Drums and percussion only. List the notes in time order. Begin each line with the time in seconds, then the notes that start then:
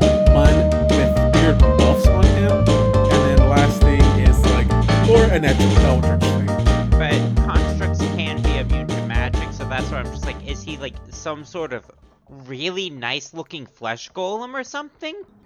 0.01 snare, ride
0.26 kick, ride
0.45 kick, snare, ride
0.71 ride
0.89 snare, ride
1.17 ride
1.33 snare, ride
1.59 kick, ride
1.78 snare, ride
2.04 kick, ride
2.23 kick, snare, ride
2.49 ride
2.66 snare, ride
2.94 ride
3.03 snare
3.11 snare, ride
3.37 kick, ride
3.56 snare, ride
3.81 kick, ride
4.00 kick, snare, ride
4.26 kick, ride
4.44 snare, ride
4.71 ride
4.80 snare
4.90 snare
5.02 snare
5.15 snare
5.46 snare
5.59 snare
5.69 snare
5.77 kick, snare, closed hi-hat
5.90 closed hi-hat
6.03 closed hi-hat
6.21 snare, closed hi-hat
6.48 closed hi-hat
6.57 snare
6.65 kick, snare, closed hi-hat
6.92 kick, closed hi-hat
7.11 snare, closed hi-hat
7.36 kick, closed hi-hat
7.55 kick, snare, closed hi-hat
7.68 closed hi-hat
7.82 closed hi-hat
7.99 snare, closed hi-hat
8.26 closed hi-hat
8.36 snare
8.44 kick, snare, closed hi-hat
8.69 kick, closed hi-hat
8.89 snare, closed hi-hat
9.14 kick, closed hi-hat
9.33 kick, snare, closed hi-hat
9.60 closed hi-hat
9.78 snare, closed hi-hat
10.05 closed hi-hat
10.23 kick, snare, closed hi-hat
10.49 kick, closed hi-hat
10.68 snare, closed hi-hat
10.80 closed hi-hat
10.94 kick, closed hi-hat
11.13 kick, snare, closed hi-hat
11.40 closed hi-hat
11.57 snare, closed hi-hat
11.85 closed hi-hat
11.94 snare
12.02 kick, snare, closed hi-hat
12.28 kick, closed hi-hat
12.74 snare
12.83 snare